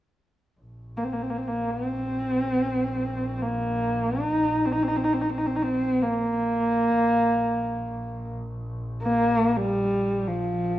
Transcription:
0.60 A#1
0.97 A#3
1.04 C4
1.13 A#3
1.22 C4
1.30 A#3
1.37 C4
1.47 A#3
1.70 C4
3.37 C4
3.42 A#3
4.21 D#4
4.65 C4
4.72 D#4
4.83 C4
4.88 D#4
4.96 C4
5.04 D#4
5.13 C4
5.21 D#4
5.30 C4
5.38 D#4
5.46 C4
5.56 D#4
5.63 C4
6.02 A#3
6.97 A#1
9.03 A#3
9.48 A#3
9.56 G3
10.27 F3

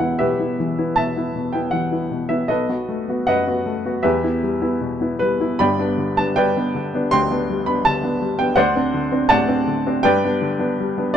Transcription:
Already playing: E3 B4 E5 G5
0.00 B3 E4 F#5
0.19 B2 G4 B4 E5
0.39 B3 E4
0.60 E3
0.79 B3 E4
0.96 B2 E5 A5
1.17 B3 E4
1.36 B2
1.53 B3 E4 G5
1.71 E3 F#5
1.92 B3 E4
2.11 B2
2.29 B3 E4 E5
2.48 B1 A4 B4 D#5
2.69 B3 F#4
2.89 A3
3.08 B3 F#4
3.27 F#2 B4 D#5 F#5
3.47 B3 F#4
3.66 A3
3.85 B3 F#4
4.03 E2 G4 B4 E5
4.24 B3 E4
4.43 G3
4.62 B3 E4
4.81 B2
5.01 B3 E4
5.19 G3 B4
5.40 B3 E4
5.59 G1 G2 D5 G5 B5
5.79 B3 D4
5.98 D3
6.17 B3 D4 A5
6.36 G3 B4 D5 G5
6.57 B3 D4
6.75 D3
6.95 B3 D4
7.11 D2 G5 C6
7.31 B3 D4
7.49 G3
7.66 B3 D4 B5
7.85 D3 A5
8.03 B3 D4
8.21 G3
8.39 B3 D4 G5
8.56 D2 C5 D5 F#5
8.76 C4 D4
8.94 D3
9.12 C4 D4
9.29 A2 D5 F#5 A5
9.48 C4 D4
9.67 D3
9.87 C4 D4
10.03 G2 B4 D5 G5
10.24 B3 D4
10.42 D3
10.59 B3 D4
10.80 G3
10.98 B3 D4
11.14 D5

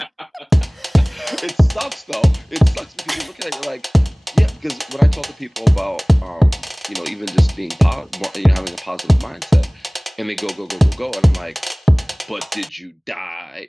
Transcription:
0.52 kick, closed hi-hat
0.63 closed hi-hat
0.85 closed hi-hat
0.95 kick, closed hi-hat
1.06 closed hi-hat
1.27 closed hi-hat
1.38 closed hi-hat
1.49 closed hi-hat
1.59 kick
1.70 closed hi-hat
1.81 closed hi-hat
1.92 closed hi-hat
2.13 closed hi-hat
2.24 kick, closed hi-hat
2.34 closed hi-hat
2.56 closed hi-hat
2.61 kick
2.67 closed hi-hat
2.77 closed hi-hat
2.99 closed hi-hat
3.09 closed hi-hat
3.20 closed hi-hat
3.42 closed hi-hat
3.52 closed hi-hat
3.63 closed hi-hat
3.85 closed hi-hat
3.95 kick, closed hi-hat
4.06 closed hi-hat
4.27 closed hi-hat
4.38 kick, closed hi-hat
4.49 closed hi-hat
4.70 closed hi-hat
4.81 closed hi-hat
4.92 closed hi-hat
5.02 kick
5.13 closed hi-hat
5.24 closed hi-hat
5.56 closed hi-hat
5.67 kick, closed hi-hat
5.77 closed hi-hat
5.99 closed hi-hat
6.09 kick, closed hi-hat
6.42 kick
6.52 closed hi-hat
6.63 closed hi-hat
6.67 closed hi-hat
6.70 closed hi-hat
6.74 closed hi-hat
6.77 closed hi-hat
6.81 closed hi-hat
6.84 closed hi-hat
6.95 closed hi-hat
7.06 closed hi-hat
7.27 closed hi-hat
7.38 kick, closed hi-hat
7.49 closed hi-hat
7.70 closed hi-hat
7.81 kick, closed hi-hat
7.92 closed hi-hat
8.13 closed hi-hat
8.24 closed hi-hat
8.35 closed hi-hat
8.45 kick
8.56 closed hi-hat
8.67 closed hi-hat
8.77 closed hi-hat
8.99 closed hi-hat
9.09 kick, closed hi-hat
9.20 closed hi-hat
9.42 closed hi-hat
9.52 kick, closed hi-hat
9.63 closed hi-hat
9.85 closed hi-hat
9.95 closed hi-hat
10.06 closed hi-hat
10.38 closed hi-hat
10.49 closed hi-hat
10.70 closed hi-hat
10.81 kick, closed hi-hat
10.92 closed hi-hat
11.13 closed hi-hat
11.24 kick, closed hi-hat
11.34 closed hi-hat
11.56 closed hi-hat
11.63 closed hi-hat
11.67 closed hi-hat
11.70 closed hi-hat
11.72 closed hi-hat
11.88 kick
11.99 closed hi-hat
12.09 closed hi-hat
12.20 closed hi-hat
12.42 closed hi-hat
12.52 closed hi-hat
12.63 closed hi-hat

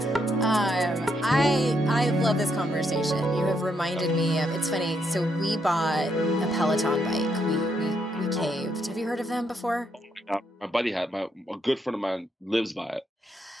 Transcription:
Already playing: B2 A3 C#4 D#4 F#4 B4 C#5
0.01 shaker
0.15 cross-stick
0.28 shaker
0.42 shaker
0.54 shaker
0.68 shaker
0.81 shaker
0.96 shaker
1.08 cross-stick, shaker
1.23 shaker
1.31 D3 F#3 A3 C#4
1.37 E4 F4
1.45 F#4
2.96 A4
3.10 C#5
3.23 B4
3.37 A4
3.49 E3 C#4 B4
5.63 F#3 A3 E4 G#4 B4

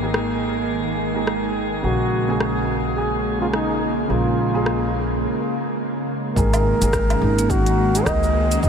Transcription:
Already playing: G#1 D#3 G#3 A#3 G#4 G#5
0.02 D#3 A#3 G#4
0.14 cross-stick
1.14 D#3 A#3 G#4
1.27 cross-stick
1.82 A#1 C#3 A#3 F#4 G#4
2.28 C#3 A#3 G#4
2.41 cross-stick
2.96 G#4
3.41 C#3 A#3 F4 G#4
3.53 D#4, cross-stick
4.08 A#1 C#3 A#3 F4 G#4
4.53 C#3 A#3 G#4
4.66 cross-stick
6.36 G#1 D#3 G#3 A#3 G#4 A#4, kick, shaker
6.54 closed hi-hat, low woodblock, shaker
6.81 G#1 D#3 A#3 G#4, closed hi-hat, shaker
6.93 kick, cross-stick, shaker
7.10 C#4, closed hi-hat, low woodblock, shaker
7.22 G#1 D#4
7.38 A#3, closed hi-hat, shaker
7.50 D#3 F#4, kick, shaker
7.66 G#3, closed hi-hat, shaker
7.78 G#3
7.94 D#3 A#3 G#4, closed hi-hat, shaker
8.06 C#2 D#5, kick, cross-stick, shaker
8.23 shaker
8.52 C#4, closed hi-hat, shaker
8.62 G#1 D#3 A#3 D#4 G#4 D#5, kick, shaker

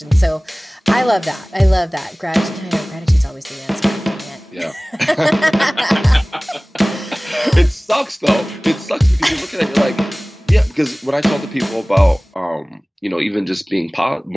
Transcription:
0.11 kick, open hi-hat
0.48 open hi-hat
0.86 snare, open hi-hat
1.23 open hi-hat
1.60 kick, open hi-hat
1.97 open hi-hat
2.34 snare, open hi-hat
2.56 closed hi-hat
2.71 snare, open hi-hat
3.08 kick, open hi-hat
3.45 open hi-hat
3.69 snare
3.82 snare, open hi-hat
4.06 snare
4.20 open hi-hat
5.32 snare
5.53 snare
5.91 snare
6.04 kick, open hi-hat
6.41 open hi-hat
6.79 snare, open hi-hat
7.16 open hi-hat
7.52 kick, open hi-hat
7.90 open hi-hat
8.27 snare, open hi-hat
8.48 closed hi-hat
8.64 snare, open hi-hat
9.01 kick, open hi-hat
9.38 open hi-hat
9.61 snare
9.75 snare, open hi-hat
9.99 snare
10.12 open hi-hat
10.48 kick, open hi-hat
10.86 open hi-hat
11.23 snare, open hi-hat
11.60 snare, open hi-hat
11.97 kick, open hi-hat

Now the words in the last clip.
And so I love that. I love that. Gratitude. I know gratitude's always the answer. Dang it. Yeah. it sucks though. It sucks because you're looking at it, you're like, yeah, because when I talk to people about, um, you know, even just being, po-